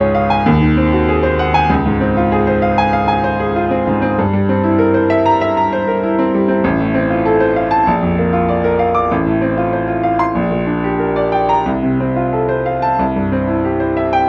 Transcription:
Already playing: C#2 G#2 C#4 F4 G#4
0.00 C#5
0.15 F5
0.30 G#5
0.46 D#2
0.61 D#3
0.77 C4
0.92 F#4
1.08 G#4
1.23 C5
1.39 F#5
1.54 G#5
1.70 C#2
1.86 G#2
2.01 C4
2.17 F4
2.32 G#4
2.47 C5
2.62 F5
2.78 G#5
2.93 F5
3.08 G#5
3.24 C5
3.40 G#4
3.56 F4
3.71 C4
3.87 G#2
4.02 C4
4.19 G2
4.33 G3
4.49 C4
4.64 E4
4.79 A#4
4.94 C5
5.10 E5
5.26 A#5
5.41 E5
5.57 A#5
5.73 C5
5.87 A#4
6.03 E4
6.19 C4
6.35 G3
6.48 C4
6.64 A1
6.80 A2
6.94 C4
7.10 F4
7.25 A4
7.40 C5
7.56 F5
7.71 A5
7.86 A#1
8.02 F2
8.18 A#3
8.33 F4
8.48 D5
8.64 A#4
8.79 F5
8.94 D6
9.11 A1
9.26 A2
9.41 C4
9.57 F4
9.73 C5
9.88 F4
10.03 F5
10.19 C6
10.35 A#1
10.51 A#2
10.67 D4
10.84 G4
10.99 A#4
11.16 D5
11.32 G5
11.49 A#5
11.66 C2
11.83 C3
12.00 C4
12.16 F4
12.33 A4
12.49 C5
12.66 F5
12.82 A5
12.99 C2
13.16 G2
13.32 C4
13.48 E4
13.64 G4
13.80 C5
13.97 E5
14.13 G5

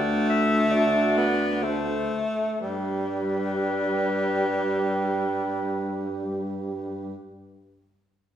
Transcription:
Already playing: D2 A3 F#4 D5
0.30 E5
0.71 F#4 D5
1.17 B3
1.62 A3 A4 C5
2.60 G2 G3 G4 B4

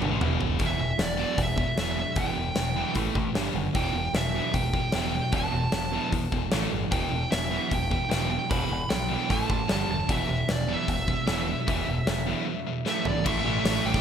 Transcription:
0.01 G1 G2 D3, high tom
0.09 A1 A2 E3
0.19 E1 E2 B2 E3, mid tom
0.41 floor tom
0.59 E1 E2 B2 E3, kick, open hi-hat
0.66 E5
0.79 E1 E2 B2
0.99 E1 E2 B2 D5, snare, open hi-hat
1.17 E2 B2 E3
1.38 E1 E2 B2, kick, open hi-hat
1.43 E5
1.58 E2 B2, kick
1.77 E1 E2 B2 E3 E5, snare, open hi-hat
1.97 E2 B2 E5
2.16 E1 E2 B2 E3 G5, kick, open hi-hat
2.37 E1 E2 B2
2.56 E1 E2 B2, snare, open hi-hat
2.76 E2 B2 E3
2.95 A1 A2 E3 A3, kick, open hi-hat
3.15 A1 A2 E3, kick
3.35 G1 G2 D3 G3, snare, open hi-hat
3.55 F#1 G2 D3
3.75 E1 E2 B2 E3 G5, kick, open hi-hat
3.94 E1 E2 B2
4.14 E1 E2 B2 E5, snare, open hi-hat
4.35 E2 B2 E3
4.54 E1 E2 B2 G5, kick, open hi-hat
4.73 E2 B2, kick
4.92 E1 E2 B2 E3 G5, snare, open hi-hat
5.13 E2 B2 G5
5.32 E1 E2 B2 E3 A5, kick, open hi-hat
5.53 E1 E2 B2
5.72 E1 E2 B2, snare, open hi-hat
5.93 E2 B2 E3
6.12 E2 B2, kick, open hi-hat
6.32 E1 E2 B2, kick
6.51 A1 A2 E3 A3, snare, open hi-hat
6.71 G1 A2 E3
6.91 E1 E2 B2 E3 G5, kick, open hi-hat
7.11 E1 E2 B2
7.30 E1 E2 B2 E5, snare, open hi-hat
7.51 E2 B2 E3
7.71 E1 E2 B2 G5, kick, open hi-hat
7.91 E2 B2, kick
8.10 E1 E2 B2 E3 G5, snare, open hi-hat
8.31 E2 B2 G5
8.50 E1 E2 B2 E3 B5, kick, open hi-hat
8.70 E1 E2 B2
8.89 B1 E2 B2 G5, snare, open hi-hat
9.08 E2 B2 E3
9.28 A1 A2 E3 A3 A5, kick, open hi-hat
9.47 A1 A2 E3, kick
9.68 G1 G2 D3 G3 A5, snare, open hi-hat
9.88 E1 G2 D3 A5
10.08 E1 E2 B2 E3 E5, kick, open hi-hat
10.29 E1 E2 B2
10.49 E1 E2 B2 D5, snare, open hi-hat
10.68 E2 B2 E3
10.73 E5
10.88 E1 E2 B2, kick, open hi-hat
11.08 E2 B2, kick
11.27 E1 E2 B2 E3, snare, open hi-hat
11.48 E2 B2
11.67 E1 E2 B2 E3, kick, open hi-hat
11.87 E1 E2 B2
12.07 E1 E2 B2, snare, open hi-hat
12.27 E2 B2 E3
12.46 E2 B2
12.67 E2 B2
12.85 A2 E3 A3 E5, snare
13.05 A2 E3 D5, floor tom
13.24 A1 A2 E3 A3 E5, kick, crash
13.44 A1 E5
13.65 A1, snare, open hi-hat
13.85 A1 G5
13.94 kick, snare

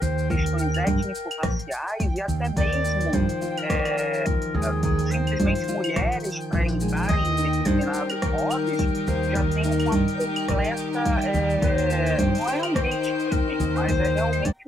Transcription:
Already playing: G5
0.02 D#2 C5, shaker
0.18 shaker
0.30 A#4, kick, shaker
0.46 open hi-hat, shaker
0.59 A#4, shaker
0.74 open hi-hat, claves, shaker
0.87 G2, kick, open hi-hat, shaker
1.02 open hi-hat, shaker
1.15 shaker
1.31 open hi-hat, claves, shaker
1.43 A#1, kick, cross-stick, open hi-hat, shaker
1.59 open hi-hat
1.71 shaker
1.88 shaker
2.00 kick, open hi-hat, shaker
2.16 open hi-hat
2.28 D#2, shaker
2.45 shaker
2.56 D#2 D#3 D5, kick, open hi-hat, shaker
2.73 open hi-hat, shaker
2.85 C4, shaker
3.01 open hi-hat, shaker
3.13 G2 F3 C5, kick, open hi-hat, shaker
3.29 open hi-hat, shaker
3.42 F4, shaker
3.58 A#4, open hi-hat, claves, shaker
3.70 D#3, kick, cross-stick, open hi-hat, shaker
3.75 cross-stick
3.79 cross-stick
3.85 cross-stick, open hi-hat, claves
3.89 cross-stick
3.94 cross-stick
3.98 A#4, shaker
4.14 shaker
4.26 F3, kick, open hi-hat, shaker
4.42 open hi-hat
4.54 D#2 G#3 G#4
4.62 shaker
4.83 D#3 G#4, kick, open hi-hat, shaker
4.99 open hi-hat, shaker
5.11 C4 C5, shaker
5.27 open hi-hat, claves, shaker
5.40 G2 F3, kick, open hi-hat, shaker
5.55 open hi-hat, shaker
5.58 open hi-hat
5.64 open hi-hat
5.68 F4, shaker
5.84 open hi-hat, claves, shaker
5.96 A#1 D#3, kick, cross-stick, open hi-hat, shaker
6.12 open hi-hat
6.20 open hi-hat
6.24 shaker
6.30 open hi-hat
6.40 shaker
6.53 A#1 F3, kick, shaker
6.68 open hi-hat
6.80 G#3, shaker
6.89 shaker
6.97 shaker
7.03 shaker
7.09 D#2 D#3 D#4 G4 A#4 D#5, kick, open hi-hat, shaker
7.25 open hi-hat, shaker
7.37 D#4, shaker
7.53 open hi-hat, shaker
7.65 G2 G3 C5, kick, open hi-hat, shaker
7.81 open hi-hat, shaker
7.94 G4, shaker
8.10 A#4, open hi-hat, claves, shaker
8.22 D#3, kick, cross-stick, open hi-hat, shaker
8.38 open hi-hat
8.51 A#4, claves, shaker
8.67 shaker
8.73 shaker
8.79 G3, kick, open hi-hat, shaker
8.87 shaker
8.95 open hi-hat
9.07 D#2 A#3 C5, shaker
9.23 shaker
9.35 D#3 A#4, kick, open hi-hat, shaker
9.52 open hi-hat, shaker
9.64 D#4 A#4, shaker
9.72 shaker
9.80 open hi-hat, claves, shaker
9.86 shaker
9.92 G2 G3, kick, open hi-hat, shaker
10.08 open hi-hat, shaker
10.20 G4, shaker
10.36 open hi-hat, claves, shaker
10.48 A#1 D#3, kick, cross-stick, open hi-hat, shaker
10.64 open hi-hat
10.77 shaker
10.93 shaker
11.06 G3, kick, open hi-hat, shaker
11.22 open hi-hat
11.34 D#2 A#3, shaker
11.50 shaker
11.62 D#2 D#3 C5, kick, open hi-hat, shaker
11.78 open hi-hat, shaker
11.90 D#4, shaker
12.06 open hi-hat, shaker
12.19 G2 C4 C5, kick, open hi-hat, shaker
12.35 open hi-hat, shaker
12.38 open hi-hat
12.41 open hi-hat
12.44 G4, open hi-hat
12.47 open hi-hat, shaker
12.51 open hi-hat
12.55 open hi-hat
12.59 A#4, open hi-hat
12.63 open hi-hat, claves, shaker
12.75 D#3 C5, kick, cross-stick, open hi-hat, shaker
12.91 open hi-hat, claves
13.04 shaker
13.20 shaker
13.32 C4 A#4, kick, open hi-hat, shaker
13.60 D#2 C4, shaker
13.76 C5, shaker
13.88 D#3 C5, kick, open hi-hat, shaker
14.05 open hi-hat, shaker
14.17 D#4, shaker
14.33 open hi-hat, claves, shaker
14.45 G2 C4 D5, kick, open hi-hat, shaker

